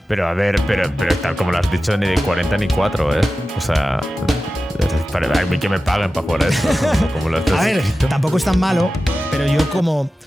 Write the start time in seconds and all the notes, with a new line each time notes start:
0.57 C#2 E3 B3 D#4 E4 G#4 C#5, kick, closed hi-hat
0.83 C#2, muted clean electric guitar stroke, closed hi-hat
0.98 E3 B3 D#4 E4 G#4 C#5, closed hi-hat
1.10 C#3, muted clean electric guitar stroke, kick, snare, clap
1.25 C#3, muted clean electric guitar stroke
1.36 E3 B3 D#4 G#4, closed hi-hat
1.52 C#2, muted clean electric guitar stroke, closed hi-hat
1.63 E3 B3 D#4 A#4, kick, closed hi-hat
1.78 E2, muted clean electric guitar stroke
1.90 C#5 F#5, muted clean electric guitar stroke, closed hi-hat
2.05 C#2 E3 B3 D#4 A#4 E5 A#5, closed hi-hat
2.16 C#3 F#5 B5, muted clean electric guitar stroke, kick, snare, clap
2.31 E3 B3 D#4 G#4 D#5 G#5
2.42 B1 D#3 A#3 C#4 D#4 G#4 C#5, closed hi-hat
2.58 F#1, muted clean electric guitar stroke, closed hi-hat
2.69 B1 D#3 A#3 C#4 G#4, kick, closed hi-hat
2.96 B1, muted clean electric guitar stroke, closed hi-hat
3.10 D#3 A#3 C#4 D#4 G#4 C#5, closed hi-hat
3.23 kick, snare, clap
3.37 B2, muted clean electric guitar stroke, closed hi-hat
3.48 D#3 A#3 C#4 G#4, closed hi-hat
3.64 B1, muted clean electric guitar stroke, closed hi-hat
3.75 kick, closed hi-hat
3.90 C#2, muted clean electric guitar stroke
4.02 D#3 A#3 C#4 D#4 G#4 C#5 B5, closed hi-hat
4.17 B1 G#5, muted clean electric guitar stroke, closed hi-hat
4.29 B2 F#5, muted clean electric guitar stroke, kick, snare, clap
4.43 D#3 A#3 C#4 G#4, closed hi-hat
4.55 B1 D#3 A#3 C#4 G#4 C#5, closed hi-hat
4.70 G#1, muted clean electric guitar stroke, closed hi-hat
4.81 C#2 E3 B3 D#4 E4 G#4 C#5, kick, closed hi-hat
4.97 closed hi-hat
5.08 C#2, muted clean electric guitar stroke, closed hi-hat
5.23 E3 B3 D#4 E4 G#4 C#5, closed hi-hat
5.35 C#3, muted clean electric guitar stroke, kick, snare, clap
5.50 C#3, muted clean electric guitar stroke, closed hi-hat
5.61 E3 B3 D#4 G#4, closed hi-hat
5.76 C#2, muted clean electric guitar stroke, closed hi-hat
5.87 E3 B3 D#4 A#4, kick, closed hi-hat
6.03 E2, muted clean electric guitar stroke, closed hi-hat
6.14 B3 D#4 E4 G#4, muted clean electric guitar stroke, closed hi-hat
6.29 C#2 E3 B3 D#4 A#4, closed hi-hat
6.41 C#3, muted clean electric guitar stroke, kick, snare, clap
6.56 E3 B3 D#4 G#4, closed hi-hat
6.67 B1 D#3 A#3 C#4 D4 G#4 C#5, closed hi-hat
6.74 D#4
6.82 F#1, muted clean electric guitar stroke, closed hi-hat
6.94 B1 D#3 A#3 C#4 G#4, kick, closed hi-hat
7.09 closed hi-hat
7.20 B1, muted clean electric guitar stroke, closed hi-hat
7.35 D#3 A#3 C#4 D#4 G#4 C#5, closed hi-hat
7.47 B2, kick, snare, clap
7.62 B2, muted clean electric guitar stroke, closed hi-hat
7.73 D#3 A#3 C#4 G#4, closed hi-hat
7.89 C#2, muted clean electric guitar stroke, closed hi-hat
8.00 B2 D#3 A#3 C#4 A#4, kick, closed hi-hat
8.15 muted clean electric guitar stroke
8.26 B2 A#3 D#4 G#4 A#4, muted clean electric guitar stroke, closed hi-hat
8.42 B1 D#3 A#3 C#4 A#4, closed hi-hat
8.53 muted clean electric guitar stroke, kick, high tom
8.69 B2 D#3 A#3 C#4 G#4
8.80 D#3 A#3 C#4 G#4, mid tom
8.95 G#1, muted clean electric guitar stroke, floor tom
9.06 C#2 E3 B3 D#4 E4 G#4 B4 D#5, kick, crash, muted conga
9.14 C#5
9.21 closed hi-hat
9.33 C#2, muted clean electric guitar stroke, closed hi-hat, muted conga
9.48 E3 B3 D#4 G#4, closed hi-hat
9.59 C#3, muted clean electric guitar stroke, kick, snare, clap, high conga
9.75 C#3, muted clean electric guitar stroke, closed hi-hat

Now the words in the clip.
Pero a ver, pero, pero tal como lo has dicho, ni de 40 ni 4, ¿eh? O sea, a mí que me paguen para jugar a esto. Como, lo a ver, tampoco es tan malo, pero yo como,